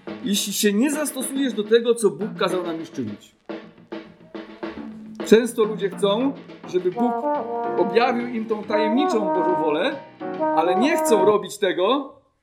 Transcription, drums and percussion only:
0.07 snare
0.21 snare
0.36 snare
0.50 hi-hat pedal
0.93 snare
1.07 snare
1.21 snare
1.35 hi-hat pedal, high tom
1.50 snare
1.65 snare
2.20 hi-hat pedal, mid tom
2.35 snare
2.50 snare
2.64 snare
2.78 snare
2.93 snare
3.06 snare, hi-hat pedal
3.49 snare
3.64 kick
3.78 kick
3.91 snare, hi-hat pedal
4.06 kick
4.20 kick
4.34 snare
4.49 snare
4.63 snare
4.76 hi-hat pedal, high tom
4.92 kick
5.06 kick
5.20 snare
5.35 kick
5.49 kick
5.63 hi-hat pedal, mid tom
5.78 snare
5.92 mid tom
6.06 snare
6.20 floor tom
6.35 snare
6.48 snare, hi-hat pedal
6.63 floor tom
6.77 snare
6.92 kick, ride
7.34 hi-hat pedal, ride
7.63 ride
7.77 ride
8.20 hi-hat pedal, ride
8.35 snare
8.49 snare
8.63 kick, ride
9.05 kick, hi-hat pedal, ride
9.34 ride
9.48 ride
9.91 hi-hat pedal, ride
10.20 ride
10.34 kick, ride
10.76 hi-hat pedal, ride
11.06 ride
11.19 kick, ride

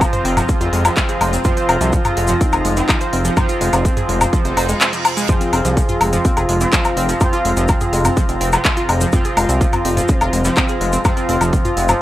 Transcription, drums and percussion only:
0.01 kick, closed hi-hat, low woodblock, shaker
0.13 closed hi-hat, mid tom, shaker
0.25 open hi-hat
0.37 closed hi-hat, mid tom, low woodblock, shaker
0.49 kick, closed hi-hat, shaker
0.61 closed hi-hat, shaker
0.73 open hi-hat
0.85 closed hi-hat, low woodblock, shaker
0.97 kick, clap, closed hi-hat, shaker
1.09 closed hi-hat, shaker
1.21 open hi-hat, low woodblock
1.33 closed hi-hat, shaker
1.44 kick, closed hi-hat, mid tom, shaker
1.57 closed hi-hat, shaker
1.69 open hi-hat, low woodblock
1.81 closed hi-hat, shaker
1.93 kick, closed hi-hat, shaker
2.05 closed hi-hat, mid tom, low woodblock, shaker
2.17 open hi-hat
2.27 closed hi-hat, mid tom, shaker
2.41 kick, closed hi-hat, shaker
2.52 closed hi-hat, low woodblock, shaker
2.65 open hi-hat
2.77 closed hi-hat, shaker
2.89 kick, clap, closed hi-hat, low woodblock, shaker
3.01 closed hi-hat, shaker
3.13 open hi-hat
3.25 closed hi-hat, shaker
3.37 kick, closed hi-hat, mid tom, low woodblock, shaker
3.49 closed hi-hat, shaker
3.61 open hi-hat
3.73 closed hi-hat, low woodblock, shaker
3.85 kick, closed hi-hat, shaker
3.97 closed hi-hat, mid tom, shaker
4.09 open hi-hat
4.21 closed hi-hat, mid tom, low woodblock, shaker
4.33 kick, closed hi-hat, shaker
4.45 closed hi-hat, shaker
4.57 open hi-hat, low woodblock
4.69 closed hi-hat, shaker
4.81 clap, closed hi-hat, shaker
4.93 closed hi-hat, shaker
5.05 open hi-hat, low woodblock
5.17 closed hi-hat, shaker
5.29 kick, closed hi-hat, mid tom, shaker
5.41 closed hi-hat, shaker
5.53 open hi-hat, low woodblock
5.65 closed hi-hat, shaker
5.77 kick, closed hi-hat, shaker
5.89 closed hi-hat, mid tom, shaker
6.01 open hi-hat, low woodblock
6.13 closed hi-hat, mid tom, shaker
6.25 kick, closed hi-hat, shaker
6.37 closed hi-hat, low woodblock, shaker
6.49 open hi-hat
6.61 closed hi-hat, shaker
6.72 kick, clap, closed hi-hat, shaker
6.84 closed hi-hat, low woodblock, shaker
6.97 open hi-hat
7.09 closed hi-hat, shaker
7.21 kick, closed hi-hat, mid tom, low woodblock, shaker
7.33 closed hi-hat, shaker
7.45 open hi-hat
7.57 closed hi-hat, shaker
7.68 kick, closed hi-hat, low woodblock, shaker
7.81 closed hi-hat, mid tom, shaker
7.93 open hi-hat
8.05 closed hi-hat, mid tom, low woodblock, shaker
8.17 kick, closed hi-hat, shaker
8.29 closed hi-hat, shaker
8.41 open hi-hat
8.52 closed hi-hat, low woodblock, shaker
8.65 kick, clap, closed hi-hat, shaker
8.77 closed hi-hat, shaker
8.89 open hi-hat, low woodblock
9.01 closed hi-hat, shaker
9.12 kick, closed hi-hat, mid tom, shaker
9.25 closed hi-hat, shaker
9.37 open hi-hat, low woodblock
9.49 closed hi-hat, shaker
9.61 kick, closed hi-hat, shaker
9.73 closed hi-hat, mid tom, low woodblock, shaker
9.85 open hi-hat
9.97 closed hi-hat, mid tom, shaker
10.08 kick, closed hi-hat, shaker
10.21 closed hi-hat, low woodblock, shaker
10.33 open hi-hat
10.44 closed hi-hat, shaker
10.57 kick, clap, closed hi-hat, low woodblock, shaker
10.68 closed hi-hat, shaker
10.81 open hi-hat
10.93 closed hi-hat, shaker
11.05 kick, closed hi-hat, mid tom, low woodblock, shaker
11.17 closed hi-hat, shaker
11.29 open hi-hat
11.41 closed hi-hat, low woodblock, shaker
11.53 kick, closed hi-hat, shaker
11.65 closed hi-hat, mid tom, shaker
11.77 open hi-hat
11.88 closed hi-hat, mid tom, low woodblock, shaker

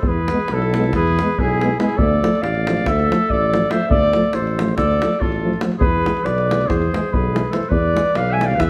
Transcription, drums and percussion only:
0.03 davul low
0.28 davul high
0.40 davul high
0.48 davul high
0.62 davul high
0.74 davul high
0.84 davul high
0.93 davul high, davul low
1.08 davul high
1.19 davul high
1.38 davul low
1.61 davul high
1.80 davul high
1.89 davul high
1.99 davul low
2.24 davul high
2.35 davul high
2.44 davul high
2.55 davul high
2.67 davul high
2.77 davul high
2.86 davul high, davul low
2.99 davul high
3.12 davul high
3.30 davul low
3.54 davul high
3.71 davul high
3.81 davul high
3.91 davul low
4.03 davul high
4.13 davul high
4.24 davul high
4.33 davul high
4.47 davul high
4.59 davul high
4.68 davul high
4.78 davul high, davul low
4.91 davul high
5.02 davul high
5.13 davul high
5.21 davul low
5.32 davul high
5.53 davul high
5.61 davul high
5.72 davul high
5.81 davul low
6.06 davul high
6.17 davul high
6.26 davul high
6.38 davul high
6.51 davul high
6.61 davul high
6.70 davul high, davul low
6.82 davul high
6.94 davul high
7.14 davul low
7.36 davul high
7.53 davul high
7.63 davul high
7.71 davul low
7.97 davul high
8.06 davul high
8.15 davul high
8.41 davul high
8.51 davul high
8.60 davul high, davul low

